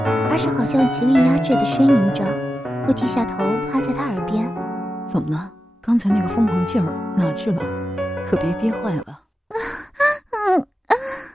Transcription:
<<
  \new Staff \with { instrumentName = "Grand piano" } { \time 2/4 \key fis \minor \tempo 4 = 80 << { a'4 fis''8 e''8 | eis''8 cis''8 cis''8 r8 | fis'8 a'8 b'8 gis'8 | fis'4 r4 |
fis'16 gis'16 a'4 cis''8 | b'8 cis''16 b'16 cis''8 b'8 | } \\ { cis'2 | cis'2 | cis'4 r4 | r2 |
r2 | r2 | } >> }
  \new Staff \with { instrumentName = "Grand piano" } { \clef bass \time 2/4 \key fis \minor a,16 b,16 cis16 d16 cis16 d16 e16 d16 | cis16 b,16 cis16 d16 cis8 b,16 a,16 | fis8 d8 cis8 eis8 | <fis a cis'>4 r4 |
fis,4 <fis a cis'>4 | fis,4 <fis d'>4 | }
>>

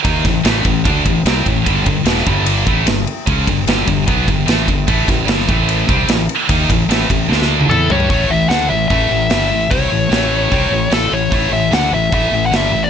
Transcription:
<<
  \new Staff \with { instrumentName = "Lead electric guitar" } { \time 4/4 \key g \lydian \tempo 4 = 149 r1 | r1 | r1 | r1 |
r2. a'8 cis''8~ | cis''8 e''8 fis''8 e''8 e''2 | cis''2. a'8 cis''8~ | cis''8 e''8 fis''8 e''8 e''8. fis''16 e''8. d''16 | }
  \new Staff \with { instrumentName = "Distorted electric guitar" } { \clef bass \time 4/4 \key g \lydian <dis bes dis'>8 <a, e>8 <a, e a>8 <a, e>8 <d a d'>8 <a, e>8 <c g c'>8 <a, e>8 | <g, d g>8 <g, d>8 <e, b, e>8 <g, d g>4 <a, e a>8 <g, d>8 r8 | <cis gis cis'>8 <g, d>8 <g, d g>8 <g, d>8 <b, fis b>8 <g, d>8 <a, e a>8 <g, d>8 | <a, e a>8 <a, e>8 <g, d g>8 <a, e a>4 <c g c'>8 <a, e>8 r8 |
<dis bes dis'>8 <a, e>8 <a, e a>8 <a, e>8 <d a d'>4 <e b e'>8 <g d' g'>8 | <a, e a>8 <a, e>8 <d a d'>8 <a, e>8 <a, e a>8 <a, e>8 <g, d g>8 <a, e>8 | <c g c'>8 <a, e>8 <a, e a>4 <c g c'>8 <a, e>8 <a, e a>8 <a, e>8 | <a, e a>8 <a, e>8 <d a d'>8 <a, e>8 <a, e a>8 <a, e>8 <g, d g>8 <a, e>8 | }
  \new Staff \with { instrumentName = "Distorted electric guitar" } { \clef bass \time 4/4 \key g \lydian <dis bes dis'>8 <a, e>8 <a, e a>8 <a, e>8 <d a d'>8 <a, e>8 <c g c'>8 <a, e>8 | <g, d g>8 <g, d>8 <e, b, e>8 <g, d g>4 <a, e a>8 <g, d>8 r8 | <cis gis cis'>8 <g, d>8 <g, d g>8 <g, d>8 <b, fis b>8 <g, d>8 <a, e a>8 <g, d>8 | <a, e a>8 <a, e>8 <g, d g>8 <a, e a>4 <c g c'>8 <a, e>8 r8 |
<dis bes dis'>8 <a, e>8 <a, e a>8 <a, e>8 <d a d'>4 <e b e'>8 <g d' g'>8 | <a, e a>8 <a, e>8 <d a d'>8 <a, e>8 <a, e a>8 <a, e>8 <g, d g>8 <a, e>8 | <c g c'>8 <a, e>8 <a, e a>4 <c g c'>8 <a, e>8 <a, e a>8 <a, e>8 | <a, e a>8 <a, e>8 <d a d'>8 <a, e>8 <a, e a>8 <a, e>8 <g, d g>8 <a, e>8 | }
  \new Staff \with { instrumentName = "Fingered electric bass" } { \clef bass \time 4/4 \key g \lydian dis,8 a,,8 a,,8 a,,8 d,8 a,,8 c,8 a,,8 | g,,8 g,,8 e,,8 g,,4 a,,8 g,,8 r8 | cis,8 g,,8 g,,8 g,,8 b,,8 g,,8 a,,8 g,,8 | a,,8 a,,8 g,,8 a,,4 c,8 a,,8 r8 |
dis,8 a,,8 a,,8 a,,8 d,4 e,8 g,8 | a,,8 a,,8 d,8 a,,8 a,,8 a,,8 g,,8 a,,8 | c,8 a,,8 a,,4 c,8 a,,8 a,,8 a,,8 | a,,8 a,,8 d,8 a,,8 a,,8 a,,8 g,,8 a,,8 | }
  \new DrumStaff \with { instrumentName = "Drums" } \drummode { \time 4/4 <bd cymr>8 <bd cymr sn>8 <cymr sn>16 sn16 <bd cymr>8 <bd cymr>8 <bd cymr>8 <cymr sn>8 <bd cymr>8 | <bd cymr>8 <bd cymr>8 <cymr sn>16 sn16 <bd cymr>8 cymr8 <bd cymr>8 <cymr sn>8 cymr8 | <bd cymr>8 <bd cymr>8 <cymr sn>8 <bd cymr>8 <bd cymr>8 <bd cymr>8 <cymr sn>8 <bd cymr>8 | <bd cymr>8 <bd cymr sn>8 <cymr sn>16 sn16 <bd cymr>8 cymr8 <bd cymr>8 <cymr sn>8 cymr8 |
<bd cymr>8 <bd cymr>8 <cymr sn>16 sn16 <bd cymr>8 sn16 sn8 tommh16 toml8 tomfh16 tomfh16 | <hho bd>4 <hho sn>4 <hho bd>4 <hho sn>4 | <hho bd>4 <hho sn>4 <hho bd>4 <hho sn>4 | <hho bd>4 <hho sn>4 <hho bd>4 <hho sn>4 | }
>>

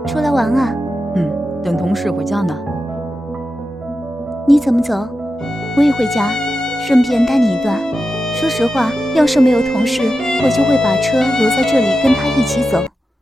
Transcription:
<<
  \new Staff \with { instrumentName = "Violin" } { \time 3/4 \key a \major \tempo 4 = 71 r2. | r2. | fis''2 e''4 | ees''4 d''8 c''4 d''16 f''16 |
e''4 fis''8 e''8 d''8 cis''8 | }
  \new Staff \with { instrumentName = "Grand piano" } { \time 3/4 \key a \major << { f''16 d''16 gis'16 gis''16 gis'16 d''16 cis''16 d''16 fis''16 cis''16 a'16 a''16 | gis''16 e''16 b'16 b''16 b'16 e''16 d''16 e''16 b'16 e''16 b'16 e''16 | r2. | r2. |
r2. | } \\ { \tuplet 3/2 { e,8 <gis d'>8 <gis d'>8 <gis d'>8 <gis d'>8 <gis d'>8 fis,8 <a cis'>8 <a cis'>8 } | \tuplet 3/2 { e,8 b8 b8 b8 b8 b8 b8 b8 b8 } | a,,16 a'16 b'16 a'16 cis'16 a'16 b'16 a'16 cis'16 b16 cis'16 e'16 | a,,16 a'16 b'16 a'16 c'16 a'16 b'16 a'16 c'16 b16 c'16 fis'16 |
a,,16 a'16 b'16 a'16 cis'16 a'16 b'16 a'16 d,16 a'16 b'16 a'16 | } >> }
>>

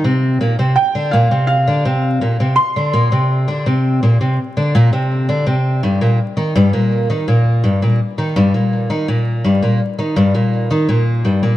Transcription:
<<
  \new Staff \with { instrumentName = "Felt piano" } { \time 4/4 \key bes \major \tempo 4 = 83 r4 g''8 f''8 f''4. c'''8~ | c'''2~ c'''8 r4. | r1 | r1 | }
  \new Staff \with { instrumentName = "Twelve-string acoustic guitar" } { \clef bass \time 4/4 \key bes \major c8 bes,16 c16 r16 d16 bes,16 c8 d16 c8 bes,16 c16 r16 d16 | bes,16 c8 d16 c8 bes,16 c16 r16 d16 bes,16 c8 d16 c8 | g,16 bes,16 r16 ees16 g,16 bes,8 ees16 bes,8 g,16 bes,16 r16 ees16 g,16 bes,16~ | bes,16 ees16 bes,8 g,16 bes,16 r16 ees16 g,16 bes,8 ees16 bes,8 g,16 bes,16 | }
>>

